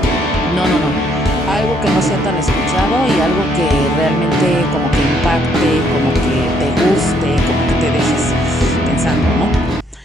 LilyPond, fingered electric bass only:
\new Staff \with { instrumentName = "Fingered electric bass" } { \clef bass \time 4/4 \key d \mixolydian \tempo 4 = 98 d,8 d,8 d,8 d,8 d,8 d,8 c8 d,8 | d,8 d,8 d,8 d,8 d,8 d,8 c8 d,8 | e,,8 e,,8 e,,8 e,,8 e,,8 e,,8 d,8 e,,8 | e,,8 e,,8 e,,8 e,,8 e,,8 e,,8 d,8 e,,8 | }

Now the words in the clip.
No, no, no algo que no sea tan escuchado y algo que realmente como que impacte, como que te guste, como que te deje así pensando, ¿no?